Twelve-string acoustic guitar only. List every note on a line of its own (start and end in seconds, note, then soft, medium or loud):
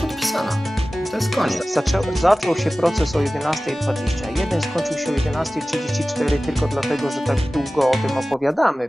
0.10 0.22 C#4 medium
0.22 0.36 A3 loud
0.38 0.64 C#4 loud
0.65 0.77 A3 medium
0.93 1.04 F#3 medium
1.05 1.20 A3 medium
1.20 1.32 F#4 medium
1.32 1.46 C#4 medium
1.48 1.74 F#4 medium
1.75 2.01 C#4 medium
2.03 2.14 F#3 medium
2.15 2.30 A3 medium
2.43 2.57 F#4 medium
2.58 2.69 C#4 medium
2.70 2.84 F#4 medium
2.86 2.97 A3 medium
3.13 3.24 G3 medium
3.25 3.40 A3 medium
3.41 3.52 D4 medium
3.53 3.67 B3 medium
3.68 3.94 D4 medium
3.96 4.22 B3 medium
4.24 4.34 G3 medium
4.36 4.50 A3 medium
4.51 4.62 D4 medium
4.63 4.77 B3 loud
4.78 5.04 D4 loud
5.06 5.32 B3 medium
5.33 5.44 G3 medium
5.46 5.60 A3 medium
5.61 5.72 D4 medium
5.73 5.87 B3 loud
5.89 6.14 D4 loud
6.16 6.42 B3 medium
6.44 6.54 G3 medium
6.56 6.70 A3 medium
6.71 6.83 D4 medium
6.83 6.97 B3 loud
6.99 7.25 D4 loud
7.26 7.38 B3 medium
7.54 7.64 E3 medium
7.66 7.80 G3 medium
7.81 7.93 C#4 medium
7.93 8.07 A3 loud
8.09 8.34 C#4 loud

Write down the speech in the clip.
podpisana. I to jest koniec. Zaczą, zaczął się proces o 11.21, skończył się o 11.34 tylko dlatego, że tak długo o tym opowiadamy,